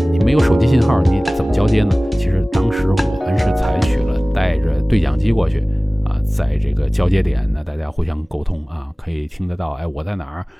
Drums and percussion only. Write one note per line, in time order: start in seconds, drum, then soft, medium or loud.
0.21 kick medium
0.39 kick loud
0.39 closed hi-hat medium
0.81 closed hi-hat medium
1.05 kick medium
1.05 closed hi-hat soft
1.25 cross-stick loud
1.25 closed hi-hat medium
1.68 closed hi-hat soft
1.91 kick medium
1.91 closed hi-hat soft
2.12 closed hi-hat medium
2.54 kick medium
2.54 closed hi-hat medium
2.77 closed hi-hat soft
2.97 cross-stick loud
2.97 closed hi-hat medium
3.38 kick medium
3.38 closed hi-hat medium
3.63 cross-stick soft
3.63 closed hi-hat soft
3.82 kick medium
3.82 clap medium